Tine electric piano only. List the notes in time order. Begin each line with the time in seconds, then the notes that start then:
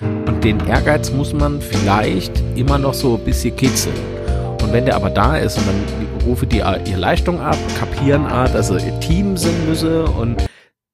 Already playing: A3 D#4 G4 A4 D#5
0.74 A#2 A#3 F4 A4 D5
1.71 A#3 F4 A4 C5
2.66 B2 B3 F4 G4 C#5
2.74 D5
3.62 B3 F4 G4 A4
3.96 F4 B4
4.14 A4 D5
4.28 B4 F5
4.45 D5 G5
4.59 C3 C4 G4 A#4 D5
4.68 D#5
5.55 C3 C4 G4 A#4 E5
6.52 C4 F4 A4 F5
7.48 C4 F4 G4 F5
7.55 A4
7.98 D#5 A5
8.13 G5 C6
8.29 D#5 A5
8.43 A#2 D4 G4 A#4 F5
9.40 D4 G4 A#4 C5
10.36 G2 D4 G4 A#4 F5